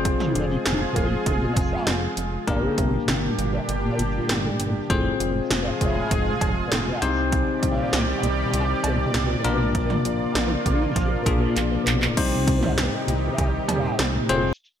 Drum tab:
CC |----------------|----------------|----------------|----------------|
HH |x-x-x-x-x-x-x-x-|x-x-x-x-x-x-x-x-|x-x-x-x-x-x-x-x-|x-x-x-x-x-x-x-x-|
CB |----------------|----------------|----------x-----|----------x-----|
CP |----------------|----------------|----------------|----------------|
SD |----o-------o---|----o-------o---|----o-------o---|----o-------o---|
T2 |-o--------------|----------------|----------------|----------------|
BD |o-----o-o-o-----|o-o-------------|o-----o-o-o-----|o-o-------------|

CC |----------------|x---------------|
HH |x-x-x-x-x-x-x-x-|x-x-x-x-x-x-x-x-|
CB |----------------|----------x-----|
CP |------------x-xx|----------------|
SD |----o-----------|----o-------o---|
T2 |-o--------------|---o------o-----|
BD |o-----o-o-o-----|o-o-----o-------|